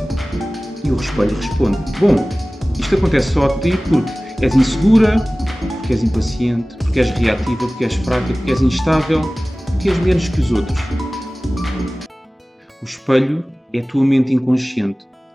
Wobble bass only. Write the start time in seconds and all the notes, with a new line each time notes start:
0.10 D1
0.32 A#1
0.85 G1
1.51 G1
1.86 D1
2.09 A#1
2.61 F#1
3.27 F#1
3.63 C#2
3.85 A1
4.38 F#1
5.04 F#1
5.39 C#2
5.61 A1
6.05 C#2
6.14 F#1
6.80 B1
7.16 F#1
7.38 D2
7.91 B1
8.57 B1
8.92 F#1
9.14 D2
9.67 B1
10.33 B1
10.69 F#1
10.91 D2
11.44 B1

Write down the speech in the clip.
E o espelho responde: Bom, isto acontece só a ti porque és insegura, porque és impaciente, porque és reativa, porque és fraca, porque és instável, porque és menos que os outros. O espelho é a tua mente inconsciente.